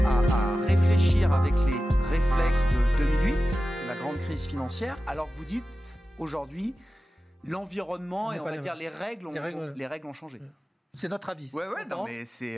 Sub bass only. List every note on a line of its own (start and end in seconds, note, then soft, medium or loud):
0.10 0.26 F1 medium
0.68 1.46 F2 loud
1.50 1.69 G#1 medium
1.90 3.30 F1 loud
3.34 3.50 F1 medium
4.15 4.92 F2 medium
4.96 6.54 A#1 loud
6.59 6.75 F1 loud
7.17 7.57 F2 loud
7.58 7.77 C2 medium
7.80 7.96 A#1 loud
7.99 8.18 F1 loud